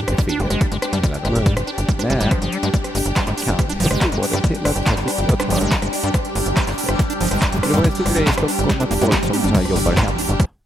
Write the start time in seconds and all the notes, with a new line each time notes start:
Already playing: D4 G4 G5
0.08 G1, cross-stick, closed hi-hat
0.18 G3, kick, closed hi-hat
0.29 D4, closed hi-hat
0.40 G1 G3, closed hi-hat
0.50 G1 G#3, cross-stick, closed hi-hat
0.61 G3, kick, closed hi-hat
0.72 G1 G#3, closed hi-hat
0.82 D4, cross-stick, closed hi-hat
0.93 G2 G3, closed hi-hat
1.03 G3, kick, closed hi-hat
1.14 closed hi-hat
1.25 G1 G#3, cross-stick, closed hi-hat
1.35 G1, closed hi-hat
1.46 G3, kick, closed hi-hat
1.57 G1, cross-stick, closed hi-hat
1.67 D4, closed hi-hat
1.78 G1, closed hi-hat
1.89 G3, kick, closed hi-hat
1.99 D4, cross-stick, closed hi-hat
2.10 G1 G3, closed hi-hat
2.21 G1 G3, closed hi-hat
2.31 F3, kick, cross-stick, closed hi-hat
2.42 G1 F3, closed hi-hat
2.52 G3, closed hi-hat
2.63 G2 G#3, closed hi-hat
2.74 G3 D4, kick, closed hi-hat
2.84 cross-stick, closed hi-hat
2.95 G1 G#3, open hi-hat
3.06 G1, closed hi-hat
3.16 G3, kick, cross-stick, clap, closed hi-hat
3.27 G1, clap, closed hi-hat
3.38 D4, open hi-hat
3.48 G1, closed hi-hat
3.59 G3, kick, cross-stick, closed hi-hat
3.69 D4, closed hi-hat
3.80 G1 F3, open hi-hat
3.91 G1 G#3, cross-stick, closed hi-hat
4.01 G3, kick, clap, closed hi-hat
4.12 G1 G#3, closed hi-hat
4.23 D4, open hi-hat
4.33 G2 G3, cross-stick, closed hi-hat
4.44 G3, kick, closed hi-hat
4.55 closed hi-hat
4.65 G1 G#3, cross-stick, open hi-hat
4.76 G1, closed hi-hat
4.86 G3, kick, clap, closed hi-hat
4.97 G1, clap, closed hi-hat
5.08 D4, cross-stick, open hi-hat
5.18 G1, closed hi-hat
5.29 G3, kick, closed hi-hat
5.40 D4, cross-stick, clap, closed hi-hat
5.50 G1 F3, open hi-hat
5.61 G1 G#3, closed hi-hat
5.72 G3, kick, clap, closed hi-hat
5.82 G1 G#3, cross-stick, closed hi-hat
5.93 D4, open hi-hat
6.04 G2 G3, closed hi-hat
6.14 G3, kick, cross-stick, closed hi-hat
6.25 closed hi-hat
6.35 G1 G#3, open hi-hat
6.46 G1, closed hi-hat
6.57 G3, kick, cross-stick, clap, closed hi-hat
6.67 G1, clap, closed hi-hat
6.78 D4, open hi-hat
6.89 G1, cross-stick, closed hi-hat
6.99 G3, kick, closed hi-hat
7.10 D4, closed hi-hat
7.21 G1 F3, open hi-hat
7.31 G1 G#3, cross-stick, closed hi-hat
7.42 G3, kick, clap, closed hi-hat
7.52 G1 G#3, closed hi-hat
7.63 D4, cross-stick, open hi-hat
7.74 G2 G3, closed hi-hat
7.84 G3, kick, closed hi-hat
7.95 closed hi-hat
8.06 G1 G#3, cross-stick, open hi-hat
8.16 G1, closed hi-hat
8.27 G3, kick, clap, closed hi-hat
8.38 G1, cross-stick, clap, closed hi-hat
8.48 D4, open hi-hat
8.59 G1, closed hi-hat
8.69 G3, kick, snare, closed hi-hat, swell
8.80 D4, closed hi-hat, high tom
8.91 F1 A#3, open hi-hat
9.01 G2 G#3, closed hi-hat, mid tom
9.12 G#3, kick, snare, clap, closed hi-hat
9.23 G1 F3, closed hi-hat
9.33 G4, mid tom, open hi-hat
9.44 G1 G3, closed hi-hat, mid tom
9.55 G3 D4, kick, closed hi-hat, crash, impact
9.65 cross-stick, closed hi-hat
9.76 G1 G#3, open hi-hat
9.86 G1, closed hi-hat
9.97 G3, kick, cross-stick, clap, closed hi-hat
10.08 G1, closed hi-hat
10.18 D4, open hi-hat
10.29 G1, closed hi-hat
10.40 G3, kick, cross-stick, closed hi-hat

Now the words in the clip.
på kaféer hela dagen. Nej. Men man kan ändå få det till att här sitter jag och tar ansvar. För det var en stor grej i Stockholm att folk som så här jobbar hemma